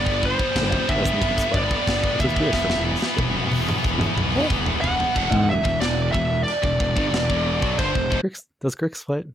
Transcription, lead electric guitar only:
0.00 0.25 D5 loud
0.25 0.91 C5 loud
0.89 1.54 E5 loud
1.55 2.20 D5 loud
2.20 2.82 E5 loud
4.81 5.49 F#5 loud
5.49 5.79 E5 loud
5.81 6.11 D5 medium
6.12 6.43 E5 medium
6.43 7.81 D5 medium
7.79 8.22 C5 medium

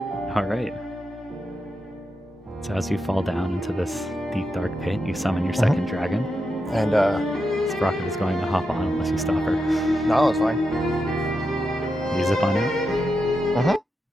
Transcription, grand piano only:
0.00 0.14 G#1 soft
0.00 0.14 C3 soft
0.00 0.13 F3 soft
0.00 0.14 C4 soft
0.00 0.14 G4 soft
0.00 0.14 G#4 soft
0.00 0.11 F5 soft
0.00 0.14 G5 medium
0.00 0.14 G#5 medium
0.11 1.26 A#1 soft
0.11 2.04 F4 soft
0.11 2.04 D5 soft
0.11 2.07 F5 medium
1.30 2.42 D3 soft
1.30 2.42 F3 soft
1.30 2.42 A#3 soft
2.46 4.58 D#1 soft
2.46 4.58 D#2 soft
2.64 2.94 A#2 soft
2.83 3.13 G3 soft
3.02 3.31 A#2 soft
3.21 3.49 A#3 soft
3.39 3.67 G3 soft
3.57 3.85 A#2 soft
3.75 4.03 G3 soft
3.92 4.20 A#2 soft
4.11 4.38 A#3 soft
4.27 4.55 G3 soft
4.46 4.62 A#2 soft
4.61 6.63 D#1 medium
4.61 6.63 D#2 medium
4.79 5.07 D#3 soft
4.96 5.24 F3 soft
5.14 5.41 G#3 soft
5.30 5.58 C4 soft
5.48 5.75 G#3 soft
5.65 5.92 F3 soft
5.82 6.09 D#3 soft
6.00 6.26 F3 soft
6.15 6.43 C4 soft
6.33 6.60 G#3 soft
6.50 6.67 F3 medium
6.66 8.66 D2 medium
6.83 7.11 D3 soft
7.01 7.28 F3 soft
7.18 7.46 G#3 soft
7.35 7.63 A#3 medium
7.52 7.79 G#3 soft
7.69 7.96 F3 soft
7.86 8.13 D3 soft
8.02 8.29 F3 soft
8.19 8.46 A#3 soft
8.36 8.63 G#3 medium
8.54 8.70 F3 soft
8.69 10.67 D#1 medium
8.69 10.67 D#2 medium
8.87 9.14 A#2 soft
9.04 9.31 D#3 medium
9.20 9.47 G3 medium
9.37 9.64 A#3 medium
9.54 9.81 G3 medium
9.71 9.98 D#3 soft
9.87 10.14 A#2 soft
10.04 10.31 D#3 soft
10.21 10.47 A#3 soft
10.37 10.64 G3 medium
10.54 10.72 D#3 medium
10.70 12.85 D#1 medium
10.70 12.85 D#2 medium
10.89 11.19 C3 soft
11.07 11.38 D#3 medium
11.26 11.57 G3 soft
11.46 11.76 C4 medium
11.65 11.95 D#4 medium
11.84 12.13 C4 medium
12.02 12.30 G3 soft
12.20 12.48 C4 medium
12.37 12.65 G3 medium
12.54 12.83 D#3 medium
12.72 12.90 C3 medium
12.88 13.76 F1 medium
12.88 13.76 F2 medium
13.07 13.35 C3 medium
13.24 13.52 F3 soft
13.41 13.70 G#3 soft
13.58 13.76 C4 soft

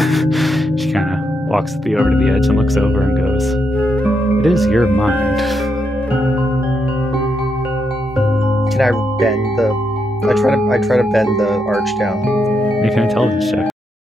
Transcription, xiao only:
3.72 4.00 G#4 medium
3.99 4.35 C5 medium
4.36 6.03 C5 loud
6.03 6.09 C5 medium
6.08 6.51 G#4 medium
6.51 6.61 G#4 medium
6.59 8.43 G4 medium
12.06 13.60 D#5 loud
12.06 12.10 G5 medium
13.58 13.70 G5 medium

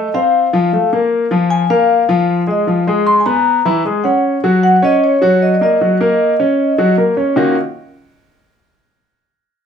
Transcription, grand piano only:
0.14 0.46 C4 medium
0.14 0.46 C5 medium
0.53 0.69 F3 medium
0.53 0.69 F4 medium
0.73 0.89 A3 medium
0.73 0.89 A4 medium
0.93 1.24 A#3 medium
0.93 1.25 A#4 medium
1.31 1.63 F3 medium
1.31 1.63 F4 medium
1.70 2.02 A#3 medium
1.70 2.02 A#4 medium
2.09 2.41 F3 medium
2.09 2.41 F4 medium
2.47 2.64 G#3 medium
2.47 2.64 G#4 medium
2.67 2.83 F3 medium
2.67 2.84 F4 medium
2.87 3.19 G#3 medium
2.87 3.19 G#4 medium
3.26 3.58 B3 medium
3.26 3.58 B4 medium
3.65 3.81 E3 medium
3.65 3.81 E4 medium
3.85 4.01 G#3 medium
3.85 4.01 G#4 medium
4.04 4.36 C#4 medium
4.04 4.37 C#5 medium
4.44 4.76 F#3 medium
4.44 4.76 F#4 medium
4.82 5.15 C#4 medium
4.82 5.14 C#5 medium
5.22 5.54 F#3 medium
5.22 5.54 F#4 medium
5.61 5.77 A#3 medium
5.61 5.77 A#4 medium
5.81 5.97 F#3 medium
5.81 5.97 F#4 medium
6.01 6.32 A#3 medium
6.01 6.32 A#4 medium
6.40 6.71 C#4 medium
6.40 6.71 C#5 medium
6.78 6.94 F#3 medium
6.78 6.94 F#4 medium
6.98 7.14 A#3 medium
6.98 7.14 A#4 medium
7.17 7.33 C#4 medium
7.17 7.33 C#5 medium
7.36 7.54 D#3 medium
7.36 7.54 A#3 medium
7.36 7.55 C#4 medium
7.36 7.55 D#4 medium
7.36 7.55 F4 medium
7.36 7.55 F#4 medium

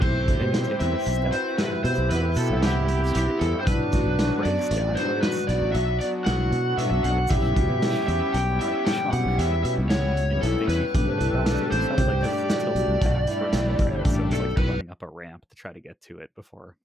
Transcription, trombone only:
0.02 1.60 C4 loud
1.58 3.68 E4 loud
3.67 5.48 D4 loud
5.74 7.32 F#4 loud
7.31 10.67 G4 loud
10.94 11.99 A4 loud
11.97 13.03 G4 loud
13.02 13.27 F#4 medium
13.27 14.07 E4 medium
14.05 14.57 D4 medium

